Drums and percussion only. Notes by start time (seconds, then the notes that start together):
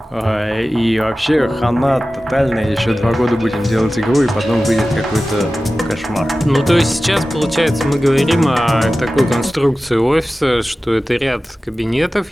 0.00 darbuka tek
0.11 open hi-hat, shaker
0.25 darbuka ka, darbuka tek, darbuka dum, shaker
0.37 shaker
0.51 darbuka tek
0.61 open hi-hat, shaker
0.75 darbuka tek, shaker
0.87 shaker
1.00 darbuka tek
1.12 open hi-hat, darbuka ka, shaker
1.26 darbuka tek, shaker
1.38 shaker
1.51 muted conga, darbuka tek
1.63 open hi-hat, low conga, shaker
1.76 darbuka ka, darbuka tek, high conga, shaker
1.88 muted conga, shaker
2.01 darbuka tek
2.13 open hi-hat, shaker
2.27 darbuka ka, muted conga, darbuka tek, shaker
2.38 high conga, shaker
2.52 darbuka ka, darbuka tek
2.63 open hi-hat, high conga, darbuka dum, shaker
2.77 muted conga, darbuka tek, low conga, shaker
2.89 shaker
3.03 darbuka tek, low conga
3.14 open hi-hat, darbuka ka, muted conga, high conga, shaker
3.27 darbuka tek, shaker
3.40 shaker
3.53 muted conga, darbuka tek
3.64 open hi-hat, low conga, shaker
3.78 darbuka ka, darbuka tek, high conga, shaker
3.89 muted conga, shaker
4.03 darbuka tek
4.15 open hi-hat, shaker
4.28 darbuka ka, muted conga, darbuka tek, darbuka dum, shaker
4.40 shaker
4.53 darbuka tek
4.64 open hi-hat, high conga, shaker
4.79 muted conga, darbuka tek, low conga, shaker
4.91 high conga, shaker
5.04 darbuka tek
5.15 open hi-hat, darbuka ka, muted conga, high conga, low conga, shaker
5.29 darbuka tek, shaker
5.40 kick, closed hi-hat, mid tom, shaker
5.54 closed hi-hat, darbuka tek
5.65 muted conga, low conga, shaker
5.79 cross-stick, closed hi-hat, mid tom, darbuka ka, darbuka tek, shaker
5.91 kick, closed hi-hat, muted conga, shaker
6.04 closed hi-hat, darbuka tek
6.16 mid tom, muted conga, shaker
6.29 closed hi-hat, darbuka ka, darbuka tek, shaker
6.41 kick, closed hi-hat, mid tom, high conga, shaker
6.54 cross-stick, closed hi-hat, darbuka ka, muted conga, darbuka tek
6.66 mid tom, high conga, darbuka dum, shaker
6.79 closed hi-hat, muted conga, darbuka tek, low conga, shaker
6.92 kick, closed hi-hat, shaker
7.04 muted conga, darbuka tek, low conga
7.16 cross-stick, mid tom, darbuka ka, high conga, shaker
7.31 closed hi-hat, muted conga, darbuka tek, shaker
7.42 kick, closed hi-hat, mid tom, shaker
7.55 closed hi-hat, darbuka tek
7.67 muted conga, low conga, shaker
7.81 cross-stick, closed hi-hat, darbuka ka, darbuka tek, high conga, shaker
7.92 kick, closed hi-hat, muted conga, shaker
8.06 closed hi-hat, darbuka tek
8.17 mid tom, muted conga, shaker
8.31 closed hi-hat, darbuka ka, darbuka tek, darbuka dum, shaker
8.43 kick, closed hi-hat, mid tom, shaker
8.56 cross-stick, closed hi-hat, muted conga, darbuka tek
8.68 mid tom, high conga, shaker
8.81 closed hi-hat, mid tom, muted conga, darbuka tek, low conga, shaker
8.93 kick, closed hi-hat, high conga, shaker
9.07 muted conga, darbuka tek
9.18 cross-stick, mid tom, darbuka ka, high conga, low conga, shaker
9.32 closed hi-hat, muted conga, darbuka tek, shaker
9.44 kick, closed hi-hat, mid tom, shaker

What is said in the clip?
А, и вообще хана тотальная, еще два года будем делать игру, и потом выйдет какой-то кошмар. Ну, то есть сейчас, получается, мы говорим о такой конструкции офиса, что это ряд кабинетов